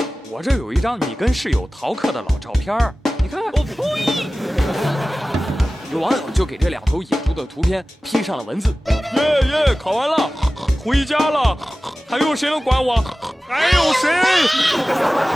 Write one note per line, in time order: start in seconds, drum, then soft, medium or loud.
0.25 closed hi-hat medium
0.50 kick medium
0.50 closed hi-hat medium
0.76 kick medium
0.76 closed hi-hat medium
1.02 snare loud
1.02 closed hi-hat loud
1.27 kick medium
1.27 closed hi-hat medium
1.52 kick loud
1.52 closed hi-hat medium
1.78 closed hi-hat medium
1.93 snare soft
2.04 snare loud
2.04 closed hi-hat medium
2.29 kick medium
2.29 closed hi-hat medium
2.54 kick medium
2.54 closed hi-hat medium
2.80 kick medium
2.80 closed hi-hat medium
3.05 snare loud
3.05 closed hi-hat medium
3.19 kick medium
3.31 closed hi-hat medium
3.56 kick loud
3.56 closed hi-hat medium
3.82 closed hi-hat medium
3.96 snare soft
4.07 snare loud
4.07 closed hi-hat medium
4.33 closed hi-hat medium
4.58 kick medium
4.58 snare medium
4.72 snare soft
4.83 high tom medium
5.34 floor tom medium
5.48 floor tom medium
5.60 kick loud
5.60 crash medium
5.85 closed hi-hat medium
6.10 snare loud
6.10 closed hi-hat medium
6.36 kick medium
6.36 closed hi-hat medium
6.61 kick medium
6.61 closed hi-hat medium
6.87 kick medium
6.87 closed hi-hat medium
7.12 snare loud
7.12 closed hi-hat loud
7.26 kick medium
7.38 closed hi-hat medium
7.63 kick loud
7.63 closed hi-hat medium
7.89 closed hi-hat medium
8.03 snare soft
8.14 snare loud
8.14 closed hi-hat medium
8.28 snare soft
8.40 closed hi-hat medium
8.65 kick medium
8.65 closed hi-hat medium
8.90 kick medium
8.90 closed hi-hat medium
9.16 snare loud
9.16 closed hi-hat medium
9.42 kick medium
9.42 closed hi-hat medium
9.67 kick loud
9.67 closed hi-hat medium
9.92 closed hi-hat medium
10.18 snare loud
10.18 closed hi-hat medium
10.43 kick medium
10.43 closed hi-hat medium
10.68 kick medium
10.68 closed hi-hat medium
10.94 kick medium
10.94 closed hi-hat medium
11.20 snare loud
11.20 closed hi-hat medium
11.45 kick loud
11.45 closed hi-hat medium
11.71 closed hi-hat medium
11.96 closed hi-hat medium
12.10 snare soft
12.21 snare loud
12.21 closed hi-hat medium
12.46 closed hi-hat medium
12.71 kick loud
12.71 closed hi-hat medium
12.96 kick loud
12.96 closed hi-hat medium
13.72 kick loud
13.72 crash loud
13.98 closed hi-hat medium
14.12 snare soft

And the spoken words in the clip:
我这有一张你跟室友逃课的老照片你看看。”我呸！有网友就给这两头野猪的图片 P 上了文字：“耶耶，考完了，回家了，还有谁能管我？还有谁？”